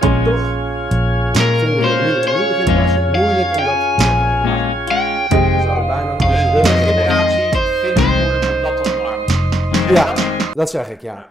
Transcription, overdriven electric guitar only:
0, 0, Header, 1, 2, 480
1, 0, Start_track
1, 0, Key_signature, -4, "minor"
1, 0, Tempo, 879765
1, 21, Time_signature, 12, 3, 24, 8
1, 5747, End_track
2, 0, Start_track
2, 0, Title_t, "Overdriven electric guitar"
2, 0, Program_c, 0, 29
2, 763, Note_on_c, 0, 70, 76
2, 999, Note_off_c, 0, 70, 0
2, 1004, Note_on_c, 0, 72, 75
2, 1239, Note_off_c, 0, 72, 0
2, 1242, Note_on_c, 0, 73, 78
2, 1717, Note_off_c, 0, 73, 0
2, 1719, Note_on_c, 0, 77, 80
2, 1957, Note_off_c, 0, 77, 0
2, 1960, Note_on_c, 0, 80, 89
2, 2440, Note_off_c, 0, 80, 0
2, 2440, Note_on_c, 0, 79, 89
2, 2677, Note_off_c, 0, 79, 0
2, 2679, Note_on_c, 0, 79, 90
2, 3175, Note_off_c, 0, 79, 0
2, 3175, Note_on_c, 0, 77, 90
2, 3393, Note_off_c, 0, 77, 0
2, 3396, Note_on_c, 0, 77, 81
2, 3635, Note_off_c, 0, 77, 0
2, 3637, Note_on_c, 0, 75, 80
2, 3853, Note_off_c, 0, 75, 0
2, 3878, Note_on_c, 0, 75, 73
2, 4116, Note_off_c, 0, 75, 0
2, 4120, Note_on_c, 0, 72, 59
2, 4353, Note_off_c, 0, 72, 0
2, 4360, Note_on_c, 0, 72, 63
2, 5048, Note_off_c, 0, 72, 0
2, 5747, End_track
0, 0, End_of_file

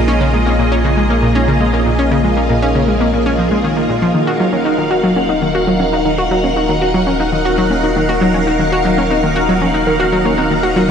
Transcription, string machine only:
0, 0, Header, 1, 2, 480
1, 0, Start_track
1, 0, Tempo, 508475
1, 75, Time_signature, 4, 2, 24, 8
1, 10291, End_track
2, 0, Start_track
2, 0, Title_t, "String machine"
2, 0, Program_c, 0, 50
2, 0, Note_on_c, 0, 58, 77
2, 0, Note_on_c, 0, 65, 70
2, 0, Note_on_c, 0, 68, 70
2, 0, Note_on_c, 0, 75, 88
2, 3875, Note_off_c, 0, 58, 0
2, 3875, Note_off_c, 0, 65, 0
2, 3875, Note_off_c, 0, 68, 0
2, 3903, Note_off_c, 0, 75, 0
2, 3914, Note_on_c, 0, 78, 86
2, 3915, Note_on_c, 0, 63, 78
2, 3916, Note_on_c, 0, 70, 69
2, 3916, Note_on_c, 0, 77, 72
2, 10291, Note_off_c, 0, 63, 0
2, 10291, Note_off_c, 0, 70, 0
2, 10291, Note_off_c, 0, 77, 0
2, 10291, Note_off_c, 0, 78, 0
2, 10291, End_track
0, 0, End_of_file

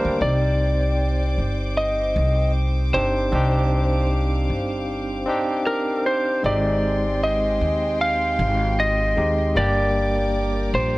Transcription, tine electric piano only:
0, 0, Header, 1, 2, 480
1, 0, Start_track
1, 0, Key_signature, -3, "minor"
1, 0, Tempo, 779221
1, 129, Time_signature, 4, 2, 24, 8
1, 6763, End_track
2, 0, Start_track
2, 0, Title_t, "Tine electric piano"
2, 0, Program_c, 0, 4
2, 0, Control_c, 0, 64, 127
2, 0, Note_on_c, 0, 55, 92
2, 0, Note_on_c, 0, 58, 80
2, 0, Note_on_c, 0, 62, 81
2, 0, Note_on_c, 0, 70, 97
2, 104, Note_off_c, 0, 55, 0
2, 107, Note_off_c, 0, 58, 0
2, 108, Note_off_c, 0, 62, 0
2, 110, Note_off_c, 0, 70, 0
2, 122, Note_on_c, 0, 60, 80
2, 137, Note_on_c, 0, 63, 76
2, 138, Control_c, 0, 64, 0
2, 142, Note_on_c, 0, 67, 85
2, 248, Control_c, 0, 64, 127
2, 1781, Note_off_c, 0, 60, 0
2, 1788, Note_off_c, 0, 63, 0
2, 1791, Note_off_c, 0, 67, 0
2, 1806, Note_on_c, 0, 60, 87
2, 1809, Note_on_c, 0, 62, 80
2, 1814, Note_on_c, 0, 63, 77
2, 1816, Note_on_c, 0, 67, 90
2, 2022, Note_off_c, 0, 60, 0
2, 2024, Note_off_c, 0, 62, 0
2, 2027, Note_off_c, 0, 63, 0
2, 2027, Note_off_c, 0, 67, 0
2, 2043, Note_on_c, 0, 60, 89
2, 2049, Note_on_c, 0, 62, 83
2, 2057, Note_on_c, 0, 63, 83
2, 2064, Note_on_c, 0, 67, 100
2, 3221, Note_off_c, 0, 60, 0
2, 3224, Note_off_c, 0, 62, 0
2, 3228, Note_off_c, 0, 63, 0
2, 3232, Note_off_c, 0, 67, 0
2, 3240, Note_on_c, 0, 60, 95
2, 3247, Note_on_c, 0, 62, 89
2, 3254, Note_on_c, 0, 63, 90
2, 3261, Note_on_c, 0, 67, 104
2, 3940, Note_off_c, 0, 60, 0
2, 3943, Note_off_c, 0, 62, 0
2, 3947, Note_off_c, 0, 63, 0
2, 3950, Note_off_c, 0, 67, 0
2, 3960, Note_on_c, 0, 56, 81
2, 3965, Note_on_c, 0, 60, 74
2, 3975, Note_on_c, 0, 63, 74
2, 3978, Control_c, 0, 64, 0
2, 3981, Note_on_c, 0, 67, 84
2, 4078, Control_c, 0, 64, 127
2, 5620, Note_off_c, 0, 56, 0
2, 5622, Note_off_c, 0, 60, 0
2, 5627, Note_off_c, 0, 63, 0
2, 5630, Note_off_c, 0, 67, 0
2, 5646, Note_on_c, 0, 56, 86
2, 5650, Note_on_c, 0, 60, 80
2, 5654, Note_on_c, 0, 63, 83
2, 5656, Note_on_c, 0, 67, 99
2, 5862, Note_off_c, 0, 56, 0
2, 5865, Note_off_c, 0, 60, 0
2, 5866, Note_off_c, 0, 63, 0
2, 5867, Note_off_c, 0, 67, 0
2, 5883, Note_on_c, 0, 55, 93
2, 5889, Note_on_c, 0, 58, 81
2, 5897, Note_on_c, 0, 62, 84
2, 5899, Control_c, 0, 64, 0
2, 5904, Note_on_c, 0, 67, 102
2, 6014, Control_c, 0, 64, 127
2, 6763, Note_off_c, 0, 55, 0
2, 6763, Note_off_c, 0, 58, 0
2, 6763, Note_off_c, 0, 62, 0
2, 6763, Note_off_c, 0, 67, 0
2, 6763, End_track
0, 0, End_of_file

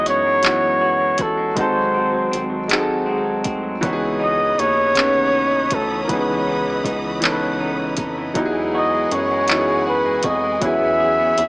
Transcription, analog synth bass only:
0, 0, Header, 1, 2, 480
1, 0, Start_track
1, 0, Key_signature, 4, "major"
1, 0, Tempo, 754717
1, 995, Time_signature, 6, 3, 24, 8
1, 7301, End_track
2, 0, Start_track
2, 0, Title_t, "Analog synth bass"
2, 0, Program_c, 0, 38
2, 42, Note_on_c, 0, 42, 94
2, 733, Note_off_c, 0, 42, 0
2, 761, Note_on_c, 0, 33, 95
2, 974, Note_off_c, 0, 33, 0
2, 1000, Note_on_c, 0, 32, 105
2, 1452, Note_off_c, 0, 32, 0
2, 1484, Note_on_c, 0, 32, 93
2, 2201, Note_on_c, 0, 38, 90
2, 2211, Note_off_c, 0, 32, 0
2, 2414, Note_off_c, 0, 38, 0
2, 2438, Note_on_c, 0, 37, 94
2, 2891, Note_off_c, 0, 37, 0
2, 2921, Note_on_c, 0, 39, 95
2, 3612, Note_off_c, 0, 39, 0
2, 3639, Note_on_c, 0, 38, 89
2, 3853, Note_off_c, 0, 38, 0
2, 3878, Note_on_c, 0, 37, 98
2, 4331, Note_off_c, 0, 37, 0
2, 4357, Note_on_c, 0, 37, 85
2, 5077, Note_on_c, 0, 41, 88
2, 5087, Note_off_c, 0, 37, 0
2, 5292, Note_off_c, 0, 41, 0
2, 5316, Note_on_c, 0, 40, 108
2, 5770, Note_off_c, 0, 40, 0
2, 5798, Note_on_c, 0, 42, 104
2, 6491, Note_off_c, 0, 42, 0
2, 6517, Note_on_c, 0, 41, 99
2, 6732, Note_off_c, 0, 41, 0
2, 6756, Note_on_c, 0, 40, 107
2, 7210, Note_off_c, 0, 40, 0
2, 7239, Note_on_c, 0, 40, 101
2, 7301, Note_off_c, 0, 40, 0
2, 7301, End_track
0, 0, End_of_file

